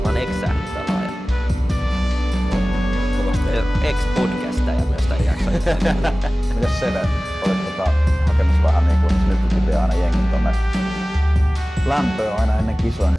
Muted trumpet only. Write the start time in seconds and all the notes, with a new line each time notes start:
0.07 B4
0.47 A4
1.30 B4
1.71 D5
2.53 C#5
3.35 B4
6.64 D#5
7.05 D5
7.87 C5
8.28 A#4
8.69 A4
9.92 G4
11.57 F#4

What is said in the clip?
Mä oon ex-sählypelaaja. Oho, aika kovasti. Ja Ex-podcastaja myös tämän jakson. Mitäs Seve, olit tota, hakemassa vähän niin kuin, eikö nykykin vie aina jengin tonne lämpöä aina ennen kisoja, niin